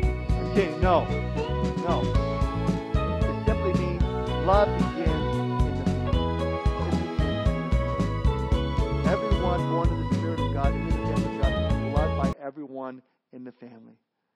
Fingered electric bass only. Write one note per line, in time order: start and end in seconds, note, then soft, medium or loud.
0.03 0.24 B1 medium
0.30 0.60 A1 medium
0.83 0.93 G#1 medium
0.96 1.06 A1 medium
1.09 1.40 B1 medium
1.49 1.69 C#2 medium
1.88 1.99 B1 medium
2.02 2.12 G#1 medium
2.16 2.36 A1 loud
2.55 2.75 A1 medium
2.95 3.05 C#2 medium
3.07 3.18 E2 medium
3.21 3.42 A2 medium
3.48 3.76 E2 loud
3.74 3.95 C#2 loud
4.00 4.21 B1 medium
4.27 4.48 B1 medium
4.67 4.87 B1 loud
5.07 5.17 D#2 medium
5.20 5.30 B1 medium
5.33 5.61 B2 medium
5.60 5.80 F#1 medium
5.86 6.07 F#1 medium
6.13 6.54 E2 loud
6.79 7.00 E2 medium
7.19 7.29 E2 medium
7.32 7.42 G#2 medium
7.46 7.67 E3 loud
7.73 7.93 B1 medium
7.98 8.19 G#1 medium
8.25 8.46 C2 medium
8.52 8.72 C#2 loud
8.91 9.12 C#2 loud
9.32 9.42 C#2 medium
9.44 9.55 C#2 medium
9.58 9.78 C#3 medium
9.85 10.05 G#1 medium
10.11 10.31 G#2 medium
10.37 10.58 G#1 medium
10.64 10.85 A1 loud
11.04 11.24 A1 medium
11.43 11.54 C#2 medium
11.57 11.67 E2 medium
11.71 11.91 A2 medium
11.97 12.23 E2 loud
12.23 12.33 C#2 medium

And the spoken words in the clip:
I'm kidding. No. No. It simply means love begins in the family. It begins in the family. Everyone born in the Spirit of God, into the family of God, is beloved by everyone in the family.